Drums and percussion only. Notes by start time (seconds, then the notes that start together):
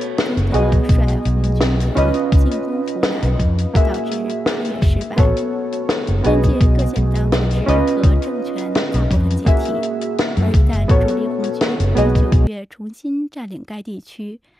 0.01 closed hi-hat
0.18 snare, closed hi-hat
0.37 closed hi-hat
0.54 closed hi-hat
0.72 kick, closed hi-hat
0.89 kick, closed hi-hat
1.08 closed hi-hat
1.25 closed hi-hat
1.43 closed hi-hat
1.60 snare, closed hi-hat
1.80 closed hi-hat
1.96 closed hi-hat
2.14 closed hi-hat
2.32 kick, closed hi-hat
2.51 closed hi-hat
2.87 closed hi-hat
3.03 snare, closed hi-hat
3.22 closed hi-hat
3.39 kick, closed hi-hat
3.58 closed hi-hat
3.75 kick, closed hi-hat
3.94 closed hi-hat
4.11 closed hi-hat
4.29 closed hi-hat
4.46 snare, closed hi-hat
4.65 closed hi-hat
4.82 kick, closed hi-hat
5.01 closed hi-hat
5.17 kick, closed hi-hat
5.36 closed hi-hat
5.72 closed hi-hat
5.89 snare, closed hi-hat
6.07 closed hi-hat
6.24 closed hi-hat
6.44 kick, closed hi-hat
6.61 kick, closed hi-hat
6.79 closed hi-hat
6.96 closed hi-hat
7.15 closed hi-hat
7.32 snare, closed hi-hat
7.51 closed hi-hat
7.68 closed hi-hat
7.87 closed hi-hat
8.03 kick, closed hi-hat
8.22 closed hi-hat
8.58 closed hi-hat
8.75 snare, closed hi-hat
8.94 closed hi-hat
9.11 kick, closed hi-hat
9.30 closed hi-hat
9.47 kick, closed hi-hat
9.65 closed hi-hat
9.83 closed hi-hat
10.01 closed hi-hat
10.18 snare, closed hi-hat
10.36 closed hi-hat
10.54 kick, closed hi-hat
10.73 closed hi-hat
10.89 kick, closed hi-hat
11.08 closed hi-hat
11.43 closed hi-hat
11.61 snare, closed hi-hat
11.80 closed hi-hat
11.96 closed hi-hat
12.15 kick, closed hi-hat
12.32 kick, closed hi-hat